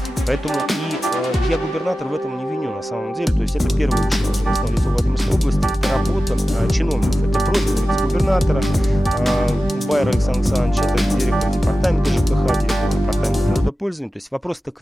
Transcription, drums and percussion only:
0.05 closed hi-hat medium
0.17 kick medium
0.17 shaker medium
0.27 closed hi-hat medium
0.48 closed hi-hat medium
0.54 closed hi-hat medium
0.60 closed hi-hat soft
0.70 snare loud
0.70 closed hi-hat medium
0.91 closed hi-hat medium
1.03 shaker medium
1.13 closed hi-hat medium
1.24 closed hi-hat soft
1.34 kick loud
1.34 closed hi-hat medium
3.27 kick loud
3.27 closed hi-hat medium
3.48 closed hi-hat medium
3.60 kick medium
3.60 high conga medium
3.60 low conga medium
3.60 shaker medium
3.70 closed hi-hat medium
3.81 high conga medium
3.91 closed hi-hat medium
3.97 closed hi-hat medium
4.03 closed hi-hat soft
4.13 snare loud
4.13 clap medium
4.13 closed hi-hat medium
4.24 high bongo medium
4.24 shaker medium
4.34 closed hi-hat medium
4.34 high bongo medium
4.34 shaker medium
4.55 closed hi-hat medium
4.67 closed hi-hat soft
4.77 kick loud
4.77 open hi-hat medium
4.77 high conga medium
4.98 kick loud
4.98 closed hi-hat medium
5.20 snare medium
5.20 closed hi-hat medium
5.31 kick loud
5.31 high conga medium
5.31 shaker medium
5.41 closed hi-hat medium
5.53 high conga medium
5.63 kick medium
5.63 closed hi-hat medium
5.69 closed hi-hat medium
5.74 closed hi-hat soft
5.84 snare loud
5.84 clap loud
5.84 closed hi-hat medium
5.95 high bongo medium
6.05 closed hi-hat medium
6.05 high conga medium
6.27 closed hi-hat medium
6.38 closed hi-hat soft
6.38 shaker medium
6.48 open hi-hat medium
6.48 high bongo medium
6.48 high conga medium
6.59 low conga medium
6.70 kick loud
6.70 closed hi-hat medium
6.91 closed hi-hat medium
7.03 kick medium
7.03 high conga medium
7.03 low conga medium
7.03 shaker medium
7.13 closed hi-hat medium
7.24 high conga medium
7.34 closed hi-hat soft
7.40 closed hi-hat medium
7.46 closed hi-hat soft
7.55 snare loud
7.55 clap medium
7.55 closed hi-hat medium
7.67 high bongo medium
7.67 shaker medium
7.77 closed hi-hat medium
7.77 high bongo medium
7.77 shaker medium
7.98 closed hi-hat medium
8.10 closed hi-hat soft
8.20 kick loud
8.20 open hi-hat medium
8.20 high conga medium
8.41 kick loud
8.41 closed hi-hat medium
8.63 snare medium
8.63 closed hi-hat medium
8.74 kick loud
8.74 high conga medium
8.74 shaker medium
8.84 closed hi-hat medium
8.95 high conga medium
9.05 kick medium
9.05 closed hi-hat soft
9.11 closed hi-hat medium
9.17 closed hi-hat soft
9.27 snare loud
9.27 clap medium
9.27 closed hi-hat medium
9.38 high bongo medium
9.48 closed hi-hat medium
9.48 high conga medium
9.70 closed hi-hat medium
9.81 closed hi-hat soft
9.81 shaker medium
9.91 open hi-hat medium
9.91 high bongo medium
9.91 high conga medium
10.03 low conga medium
10.13 kick loud
10.13 closed hi-hat medium
10.34 closed hi-hat medium
10.45 kick medium
10.45 high conga medium
10.45 low conga medium
10.45 shaker medium
10.56 closed hi-hat medium
10.67 high conga medium
10.77 closed hi-hat soft
10.83 closed hi-hat medium
10.89 closed hi-hat soft
10.98 snare loud
10.98 clap medium
10.98 closed hi-hat medium
11.10 high bongo medium
11.10 shaker medium
11.20 closed hi-hat medium
11.20 high bongo medium
11.20 shaker medium
11.41 closed hi-hat medium
11.53 closed hi-hat soft
11.63 kick loud
11.63 open hi-hat medium
11.63 high conga medium
11.84 kick loud
11.84 closed hi-hat medium
12.06 snare medium
12.06 closed hi-hat medium
12.17 kick loud
12.17 high conga medium
12.17 shaker medium
12.27 closed hi-hat medium
12.39 high conga medium
12.48 kick medium
12.48 closed hi-hat medium
12.54 closed hi-hat medium
12.60 closed hi-hat soft
12.70 snare loud
12.70 clap medium
12.70 closed hi-hat medium
12.81 high bongo medium
12.91 closed hi-hat medium
12.91 high conga medium
13.13 closed hi-hat medium
13.24 closed hi-hat soft
13.24 shaker medium
13.34 open hi-hat medium
13.34 high bongo medium
13.34 high conga medium
13.46 low conga medium
13.56 kick loud
13.56 closed hi-hat medium

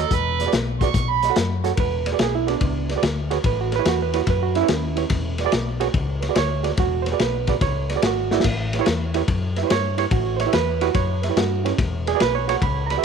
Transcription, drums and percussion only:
0.11 kick loud
0.11 closed hi-hat medium
0.40 snare soft
0.40 closed hi-hat medium
0.52 snare loud
0.52 closed hi-hat medium
0.81 kick medium
0.81 snare soft
0.81 closed hi-hat medium
0.94 kick loud
0.94 snare soft
0.94 closed hi-hat medium
1.23 snare soft
1.23 closed hi-hat medium
1.36 snare loud
1.36 closed hi-hat medium
1.64 snare soft
1.64 closed hi-hat medium
1.77 kick loud
1.77 ride medium
2.06 snare soft
2.06 ride medium
2.19 snare loud
2.19 ride medium
2.48 snare soft
2.48 ride medium
2.61 kick loud
2.61 ride medium
2.89 snare soft
2.89 ride soft
3.03 snare loud
3.03 ride medium
3.31 snare soft
3.31 ride medium
3.44 kick loud
3.44 ride medium
3.72 snare soft
3.72 ride medium
3.85 snare loud
3.85 ride medium
4.14 snare soft
4.14 ride medium
4.27 kick loud
4.27 snare soft
4.27 ride medium
4.55 snare soft
4.55 ride medium
4.68 snare loud
4.68 ride medium
4.97 snare soft
4.97 ride medium
5.10 kick loud
5.10 snare soft
5.10 ride medium
5.38 snare soft
5.38 ride medium
5.52 snare loud
5.52 ride medium
5.81 snare soft
5.81 ride medium
5.94 kick loud
5.94 ride medium
6.22 snare soft
6.22 ride medium
6.35 snare loud
6.35 ride medium
6.64 snare soft
6.64 ride medium
6.77 kick loud
6.77 snare soft
6.77 ride medium
7.06 snare soft
7.06 ride medium
7.19 snare medium
7.19 ride medium
7.47 kick medium
7.47 snare soft
7.47 ride medium
7.61 kick loud
7.61 snare soft
7.61 ride medium
7.90 snare soft
7.90 ride medium
8.02 snare loud
8.02 ride medium
8.31 snare medium
8.40 snare medium
8.40 crash medium
8.40 ride medium
8.44 kick loud
8.44 snare soft
8.73 snare soft
8.73 ride medium
8.86 snare loud
8.86 ride medium
9.14 snare soft
9.14 ride medium
9.28 kick loud
9.28 ride medium
9.56 snare soft
9.56 ride medium
9.70 snare loud
9.70 ride medium
9.98 snare soft
9.98 ride medium
10.11 kick loud
10.11 ride medium
10.40 snare soft
10.40 ride medium
10.53 snare loud
10.53 ride medium
10.81 snare soft
10.81 ride medium
10.94 kick loud
10.94 snare soft
10.94 ride medium
11.23 snare soft
11.23 ride medium
11.37 snare loud
11.37 ride medium
11.66 snare soft
11.66 ride medium
11.78 kick loud
11.78 snare soft
11.78 ride medium
12.07 snare soft
12.07 ride medium
12.20 snare loud
12.20 ride medium
12.49 snare soft
12.49 ride medium
12.62 kick loud
12.62 ride medium
12.90 snare soft
12.90 ride medium

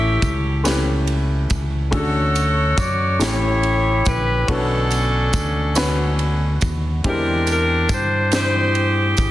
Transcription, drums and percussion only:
0.22 kick medium
0.22 ride soft
0.22 tambourine medium
0.65 snare loud
0.65 ride medium
0.65 tambourine medium
1.07 ride soft
1.50 kick medium
1.50 ride soft
1.50 tambourine soft
1.93 kick loud
1.93 ride medium
2.35 ride soft
2.35 tambourine medium
2.78 kick medium
2.78 ride soft
2.78 tambourine medium
3.20 snare loud
3.20 ride medium
3.20 tambourine loud
3.63 ride soft
4.05 kick loud
4.05 ride soft
4.05 tambourine soft
4.48 kick loud
4.48 ride medium
4.91 ride soft
4.91 tambourine medium
5.33 kick medium
5.33 ride soft
5.33 tambourine medium
5.75 snare loud
5.75 ride medium
5.75 tambourine medium
6.19 ride soft
6.61 kick medium
6.61 ride soft
6.61 tambourine soft
7.04 kick loud
7.04 ride medium
7.47 ride medium
7.47 tambourine medium
7.89 kick medium
7.89 ride soft
7.89 tambourine medium
8.32 snare loud
8.32 ride medium
8.32 tambourine medium
8.75 ride soft
9.17 kick medium
9.17 ride soft
9.17 tambourine soft

